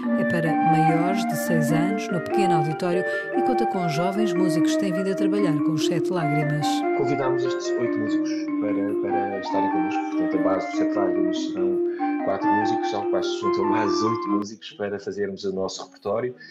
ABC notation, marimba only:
X:1
M:7/4
L:1/8
Q:1/4=145
K:Cdor
V:1 name="Marimba"
B,2 D E D B,2 B, D A G F2 G | A G F2 G G F E E2 G E D E | F2 D C D F2 F G F D E2 D | D F C2 D E G E D2 E F E C |
F2 D C E F2 F G F E F2 E |]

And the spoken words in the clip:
É para maiores de 6 anos, no pequeno auditório, e conta com jovens músicos. Que têm vindo a trabalhar com os Sete Lágrimas. Convidámos estes oito músicos para, para estarem connosco, portanto, a base dos Sete Lágrimas serão quatro músicos, ao quais se juntam mais oito músicos para fazermos o nosso repertório